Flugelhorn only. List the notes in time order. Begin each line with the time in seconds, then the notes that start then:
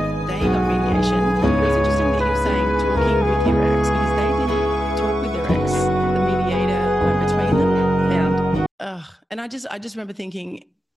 Already playing: D#5
0.42 F#4
0.93 G#4
1.44 C#5
2.20 B4
2.97 A#4
3.22 G#4
3.48 G#4
4.48 G#4
5.50 F#4
6.52 G#4
7.53 A#4
8.56 F#4